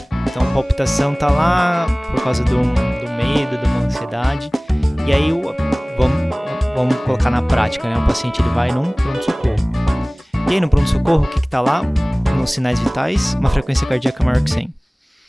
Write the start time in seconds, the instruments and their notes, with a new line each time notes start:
Already playing: clav E5 F#5
0.11 slap bass A#1, clean electric guitar C#4 E4 A4
0.26 clean electric guitar C#4 E4 A4, clav E5, snare
0.40 slap bass B1, clav D3 F#3 A3 C#4, tenor saxophone C#4, clean electric guitar D4 A4 C#5, kick, crash
0.56 muted clean electric guitar stroke
0.70 muted clean electric guitar stroke, closed hi-hat
0.85 slap bass A1, clean electric guitar D4 A4 C#5, closed hi-hat
0.99 clav D3 F#3 A3 C#4, muted clean electric guitar stroke, snare
1.14 muted clean electric guitar stroke, closed hi-hat
1.28 slap bass B1, clean electric guitar D4 A4 C#5, kick, open hi-hat
1.44 muted clean electric guitar stroke, closed hi-hat
1.58 clav D3 F#3 A3 B3, tenor saxophone A3, muted clean electric guitar stroke, closed hi-hat
1.73 clean electric guitar D4 A4 C#5, closed hi-hat
1.88 tenor saxophone A3, muted clean electric guitar stroke, kick, closed hi-hat
2.03 muted clean electric guitar stroke, closed hi-hat
2.16 clav D3 F#3 A3 D4, clean electric guitar D4 A4 C#5, snare
2.32 slap bass D2, muted clean electric guitar stroke, closed hi-hat
2.45 slap bass A1, tenor saxophone B3, clean electric guitar D4 A4 D5, kick, closed hi-hat
2.61 slap bass A#1, muted clean electric guitar stroke, snare, closed hi-hat
2.75 slap bass B1, clav D3 F#3 A3 C#4, tenor saxophone C#4, clean electric guitar D4 A4 C#5, kick, closed hi-hat
2.90 muted clean electric guitar stroke, closed hi-hat
3.05 tenor saxophone D4, muted clean electric guitar stroke, closed hi-hat
3.20 slap bass A1, clean electric guitar D4 A4 C#5, closed hi-hat
3.35 clav D3 F#3 A3 C#5, muted clean electric guitar stroke, snare
3.50 muted clean electric guitar stroke
3.64 slap bass B1, clean electric guitar D4 A4 C#5, kick, open hi-hat
3.79 muted clean electric guitar stroke, closed hi-hat
3.93 clav D3 F#3 A3 D4, muted clean electric guitar stroke, closed hi-hat
4.09 muted clean electric guitar stroke
4.22 clean electric guitar D4 A4 D5, kick, closed hi-hat
4.38 muted clean electric guitar stroke, closed hi-hat
4.52 clav E4, muted clean electric guitar stroke, snare
4.68 slap bass D2, clav F#4, muted clean electric guitar stroke, kick, closed hi-hat
4.83 slap bass D2, clav A4, kick, closed hi-hat
4.98 slap bass D#2, clean electric guitar D4 A4 D5, clav F#4, closed hi-hat
5.12 slap bass E2, clav D3 F#3 G#3 C#4, tenor saxophone C#4, clean electric guitar D4 G#4 C#5, kick, closed hi-hat
5.29 muted clean electric guitar stroke, snare, closed hi-hat
5.42 muted clean electric guitar stroke, closed hi-hat
5.58 slap bass D2, clean electric guitar D4 G#4 C#5, closed hi-hat
5.72 clav D3 F#3 G#3 C#4, snare
5.88 muted clean electric guitar stroke, closed hi-hat
6.01 slap bass E2, clean electric guitar D4 G#4 C#5, kick, open hi-hat
6.17 muted clean electric guitar stroke, closed hi-hat
6.31 clav D3 F#3 G#3 B3, tenor saxophone G#3, muted clean electric guitar stroke, closed hi-hat
6.47 clean electric guitar D4 G#4 C#5, closed hi-hat
6.61 tenor saxophone G#3, muted clean electric guitar stroke, kick, closed hi-hat
6.75 muted clean electric guitar stroke, closed hi-hat
6.89 clav D3 F#3 G#3 E4, clean electric guitar D4 G#4 C#5, snare
7.05 slap bass G#2, muted clean electric guitar stroke, closed hi-hat
7.20 slap bass D2, tenor saxophone B3, clean electric guitar D4 G#4 D5, kick, closed hi-hat
7.35 slap bass D#2, muted clean electric guitar stroke, closed hi-hat
7.49 slap bass E2, clav D3 F#3 G#3 C#4, tenor saxophone C#4, clean electric guitar D4 G#4 C#5, kick, closed hi-hat
7.65 muted clean electric guitar stroke, closed hi-hat
7.79 tenor saxophone E4, muted clean electric guitar stroke, closed hi-hat
7.94 slap bass D2, clean electric guitar D4 G#4 C#5, closed hi-hat
8.08 clav D3 F#3 G#3 C#4, muted clean electric guitar stroke, snare
8.23 muted clean electric guitar stroke, closed hi-hat
8.38 slap bass E2, clean electric guitar D4 G#4 C#5, kick, open hi-hat
8.53 muted clean electric guitar stroke, closed hi-hat
8.68 clav D3 F#3 G#3 C#4, muted clean electric guitar stroke, closed hi-hat
8.84 horn section B3 F#4 G#4 B4, muted clean electric guitar stroke, closed hi-hat
8.97 clean electric guitar D4 G#4 D5, kick, closed hi-hat
9.14 horn section B3 F#4 G#4 B4, muted clean electric guitar stroke, closed hi-hat
9.27 clav D3 F#3 G#3 E4, muted clean electric guitar stroke, snare
9.44 slap bass G#2, muted clean electric guitar stroke, kick, closed hi-hat
9.58 slap bass A1, kick, closed hi-hat
9.74 slap bass A#1, clean electric guitar D4 G#4 D5, snare, closed hi-hat
9.87 slap bass B1, clav D3 F#3 A3 C#4, clean electric guitar D4 A4 C#5, kick, closed hi-hat
10.03 muted clean electric guitar stroke, snare, closed hi-hat
10.18 muted clean electric guitar stroke, closed hi-hat
10.33 slap bass A1, clean electric guitar D4 A4 C#5, closed hi-hat
10.46 clav D3 F#3 A3 B3, muted clean electric guitar stroke, snare
10.63 muted clean electric guitar stroke, closed hi-hat
10.77 slap bass B1, clean electric guitar D4 A4 C#5, kick, open hi-hat
10.93 muted clean electric guitar stroke, closed hi-hat
11.06 clav D3 F#3 A3 C#4, muted clean electric guitar stroke, closed hi-hat
11.23 clean electric guitar D4 A4 C#5
11.37 muted clean electric guitar stroke, kick, closed hi-hat
11.52 muted clean electric guitar stroke, closed hi-hat
11.65 clav D3 F#3 A3 E4, clean electric guitar D4 A4 C#5, snare
11.82 slap bass D2, muted clean electric guitar stroke, closed hi-hat
11.96 slap bass A1, clean electric guitar D4 A4 D5, kick, closed hi-hat
12.12 slap bass A#1, muted clean electric guitar stroke, snare, closed hi-hat
12.25 slap bass B1, clav D3 F#3 A3 C#4, clean electric guitar D4 A4 C#5, kick, closed hi-hat
12.42 muted clean electric guitar stroke, snare, closed hi-hat
12.56 muted clean electric guitar stroke, closed hi-hat
12.72 slap bass A1, clean electric guitar D4 A4 C#5, closed hi-hat
12.85 clav D3 F#3 A3 E4, muted clean electric guitar stroke, snare
13.01 muted clean electric guitar stroke, closed hi-hat
13.15 slap bass B1, clean electric guitar D4 A4 C#5, kick, open hi-hat
13.31 muted clean electric guitar stroke, closed hi-hat
13.45 clav D3 F#3 A3 B3, muted clean electric guitar stroke, closed hi-hat
13.61 muted clean electric guitar stroke, closed hi-hat
13.75 clean electric guitar D4 A4 D5, kick, closed hi-hat
13.91 muted clean electric guitar stroke, closed hi-hat
14.05 clav E5, muted clean electric guitar stroke, snare
14.21 slap bass D2, clav D5, muted clean electric guitar stroke, kick, closed hi-hat
14.35 slap bass D2, clav B4, kick, closed hi-hat
14.51 slap bass D#2, clean electric guitar D4 A4 D5, clav A4, snare, closed hi-hat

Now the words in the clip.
Então, palpitação tá lá por causa de um, um medo, de uma ansiedade. E aí, o- vamos, vamos colocar na prática, né? O paciente ele vai num pronto-socorro. E aí, no pronto-socorro, o que que tá lá? Nos sinais vitais, uma frequência cardíaca maior que 100.